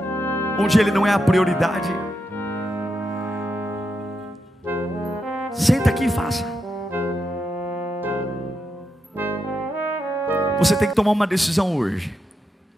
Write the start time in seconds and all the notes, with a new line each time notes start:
0.00 D#2 G3 C4 C5
0.58 D#4
0.85 C4 D#5
1.13 C#2 G#3 C#4 F5
1.43 C4 D#4
1.71 D#2 G3 A#3 F4 C#5
2.02 A#4
2.29 G#2 G#3 C4 D#4 A#4
2.89 G#3 C4 G#4
4.64 F2 F3 G#4 C5 F5
4.92 G#3
5.22 C4
5.50 A#3
5.78 E2 G4 C5 G5
6.63 G3
6.90 F2 F3 G#4 C5 F5
8.03 C2 G#4 C5 F5
9.15 G#1 G#3 G#4 C5 D#5
9.44 C4
9.72 D#4
10.00 C#4
10.27 G1 A#4 D#5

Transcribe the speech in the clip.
onde Ele não é a prioridade. Senta aqui e faça. Você tem que tomar uma decisão hoje.